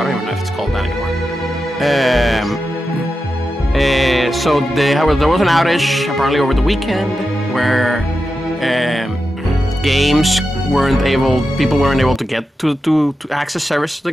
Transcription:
0.00 0.16 F#3 medium
0.00 0.63 F#3 medium
0.00 0.67 A3 medium
0.00 0.67 C#4 medium
0.00 0.67 F#4 medium
0.00 0.67 A4 medium
0.00 0.68 A4 medium
0.00 0.67 F#5 medium
0.00 0.67 A5 medium
0.31 0.53 F#2 medium
0.67 0.90 E2 medium
0.67 3.56 E3 medium
0.67 6.52 G#3 medium
0.67 3.60 E4 medium
0.67 6.52 G#4 medium
0.67 2.11 B4 medium
0.67 3.56 B4 medium
0.67 3.60 B4 medium
0.67 6.51 G#5 medium
0.67 taiko medium
1.04 1.26 E2 medium
1.41 1.63 E2 medium
1.77 1.99 E2 medium
2.13 2.36 E2 medium
2.13 2.50 G#4 medium
2.13 taiko medium
2.51 2.72 E3 medium
2.87 3.09 E3 soft
3.24 3.46 E2 medium
3.59 3.82 C#2 medium
3.59 6.48 C#4 medium
3.59 6.53 C#4 medium
3.59 5.02 F4 medium
3.59 6.52 C#5 medium
3.59 6.53 C#5 medium
3.59 taiko medium
3.96 4.18 C#2 medium
4.34 4.55 C#2 medium
4.69 4.91 C#2 medium
5.06 5.28 C#2 medium
5.06 5.79 C#4 medium
5.06 taiko medium
5.43 5.65 C#3 soft
5.79 6.01 C#3 medium
5.79 6.35 G#4 medium
6.16 6.38 C#2 medium
6.35 6.53 F4 medium
6.52 6.75 G#2 medium
6.52 7.96 G#3 medium
6.52 7.95 G#3 medium
6.52 7.99 D#4 medium
6.52 7.95 G#4 medium
6.52 9.21 B4 medium
6.52 9.46 B4 medium
6.52 8.68 G#5 medium
6.52 taiko medium
6.90 7.11 G#2 soft
7.26 7.48 G#2 soft
7.63 7.84 G#2 medium
7.98 8.21 E2 medium
7.98 9.25 E3 medium
7.98 9.44 F#3 medium
7.98 9.46 B3 medium
7.98 9.09 E4 medium
7.98 9.45 E4 medium
7.98 taiko medium
8.35 8.57 E3 medium
8.72 8.94 E3 medium
8.72 9.25 F#5 soft
9.09 9.31 E2 medium
9.44 12.16 F#1 medium
9.44 9.53 F#2 medium
9.44 9.67 F#2 medium
9.44 9.79 C#3 medium
9.44 9.71 C#3 medium
9.44 12.16 F#3 medium
9.44 10.88 F#3 medium
9.44 12.16 A3 medium
9.44 9.71 A3 medium
9.44 9.79 C#4 medium
9.44 9.71 C#4 medium
9.44 9.71 F#4 medium
9.44 12.16 A4 medium
9.44 12.16 C#5 medium
9.44 10.88 F#5 medium
9.44 10.87 F#6 medium
9.44 taiko loud
9.82 10.04 F#2 medium
10.18 10.26 F#2 soft
10.18 10.40 F#3 medium
10.18 10.26 A3 soft
10.18 10.26 A4 soft
10.54 10.62 F#2 soft
10.54 10.77 F#2 medium
10.54 10.62 F#3 medium
10.54 10.62 F#4 soft
10.90 10.99 F#2 medium
10.90 11.14 F#2 medium
10.90 11.25 C#3 medium
10.90 12.16 C#3 medium
10.90 11.17 C#3 medium
10.90 11.17 A3 medium
10.90 11.25 C#4 medium
10.90 11.18 C#4 medium
10.90 11.18 F#4 medium
10.90 12.16 C#5 medium
10.90 12.16 C#6 medium
10.90 taiko medium
11.27 11.36 F#2 medium
11.27 11.50 F#2 medium
11.27 11.35 F#3 soft
11.27 11.35 F#4 soft
11.27 taiko mid soft
11.63 11.72 F#2 soft
11.63 11.86 F#2 medium
11.63 11.71 A3 medium
11.63 11.72 A4 soft
12.01 12.16 F#2 medium
12.01 taiko mid soft

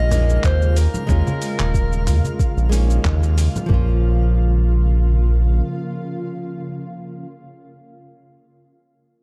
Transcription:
0.00 0.38 A#1 loud
0.00 3.66 C#3 medium
0.00 3.66 G#3 medium
0.00 3.66 F4 medium
0.00 0.41 D#5 loud
0.00 3.71 F5 medium
0.00 3.71 F6 medium
0.09 1.04 G#3 medium
0.09 1.05 A#3 medium
0.09 1.06 C#4 medium
0.09 mid tom medium
0.09 open hi-hat medium
0.09 cabasa medium
0.14 1.07 D#4 medium
0.29 cabasa soft
0.44 0.88 D#2 loud
0.44 0.80 C5 loud
0.44 kick loud
0.44 clap medium
0.44 cabasa soft
0.62 cabasa soft
0.77 3.06 A#4 medium
0.77 open hi-hat medium
0.77 cabasa medium
0.94 low conga medium
0.94 cabasa soft
1.07 1.23 D#2 medium
1.07 2.68 G#3 medium
1.07 2.69 A#3 medium
1.07 2.70 C#4 medium
1.07 kick loud
1.07 mid tom medium
1.07 cabasa soft
1.12 2.71 F4 medium
1.27 high conga medium
1.27 cabasa soft
1.42 open hi-hat medium
1.42 cabasa medium
1.59 2.09 D#1 medium
1.59 clap medium
1.59 high conga medium
1.59 cabasa soft
1.74 kick loud
1.74 cabasa soft
1.92 cabasa soft
2.07 2.21 D#2 medium
2.07 mid tom medium
2.07 open hi-hat medium
2.07 cabasa medium
2.25 high conga medium
2.25 cabasa soft
2.40 kick loud
2.40 cabasa soft
2.57 2.99 A#1 loud
2.57 cabasa soft
2.69 3.65 G#3 medium
2.69 3.66 A#3 medium
2.69 3.67 C#4 medium
2.69 open hi-hat medium
2.69 cabasa medium
2.75 3.68 D#4 medium
2.90 cabasa soft
3.05 3.48 D#2 loud
3.05 kick medium
3.05 clap medium
3.05 mid tom medium
3.05 cabasa soft
3.23 cabasa soft
3.38 open hi-hat medium
3.38 cabasa medium
3.56 low conga medium
3.56 cabasa soft
3.66 5.62 A#1 medium
3.66 7.07 C#3 medium
3.66 7.25 F3 medium
3.66 7.28 A#3 medium
3.66 7.07 A#3 medium
3.66 7.07 F4 medium
3.66 kick loud
3.66 floor tom loud
3.71 7.30 C#4 medium
3.71 7.33 F4 loud

